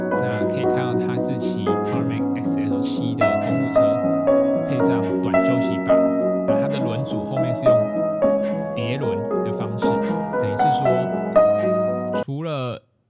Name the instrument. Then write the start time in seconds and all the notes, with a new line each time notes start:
grand piano
Already playing: G#2 F#3 B3 D#4 G#4 B4 C#5
0.11 G#2 B4
0.40 F#3 D#4
0.63 B3 D#4 F#4
0.91 F#3 D#4
1.16 B3 D#4
1.42 F#3 D#4
1.66 G#2 G#4
1.93 E3 C#4
2.19 B3 C#4
2.44 E3 C#4
2.71 B3 C#4
2.96 E3 C#4
3.21 G#2 E5
3.49 E3 C#4
3.76 B3 C#4 D#5
4.03 E3 C#4
4.27 B3 C#4 C#5
4.55 E3 C#4
4.80 F#2 A#4
5.09 F#3 C#4
5.34 A#3 C#4 E5
5.64 F#3 C#4
5.89 A#3 C#4 D#5
6.20 F#3 C#4
6.48 C#2 C#5
6.80 E3 D#4
7.11 G#3 D#4
7.37 E3 D#4 E5
7.66 G#3 D#4 D#5
7.95 E3 D#4
8.22 C#2 C#5
8.52 E3
8.77 B3
9.03 G#3 A#4
9.31 F#3 G#4
9.59 G#3
9.82 C#2 A#4
10.08 E3
10.33 B3 B4
10.59 G#3 F#5
10.85 F#3 E5
11.12 G#3
11.36 G#2 D#5
11.62 F#3
11.88 B3
12.13 G#3 B4